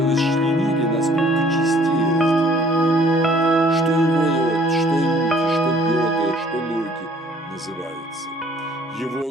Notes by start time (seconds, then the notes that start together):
Already playing: C#3 C#4 E4 D#5 G#5
0.15 E3 B4 G#6
1.18 C#5
1.36 B5
1.74 B4
2.21 D#5
3.24 E5
5.31 D#5
6.33 C#3 C#5 C#6
6.72 C#4
7.36 B4
7.85 D#5
8.33 E5
8.42 B4